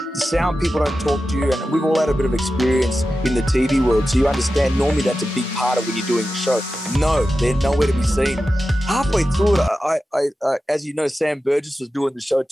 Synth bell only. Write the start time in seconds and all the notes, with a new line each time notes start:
0.00 E6
0.43 D6
0.87 C#6
1.08 C#6
1.52 D6
1.74 C#6
2.39 B5
3.25 F#6
3.48 E6
3.91 D6
4.34 C#6
6.95 B5
7.17 C#6
7.82 E6
8.25 F#6
8.69 F#6
8.91 D6
9.34 C#6
9.56 C#6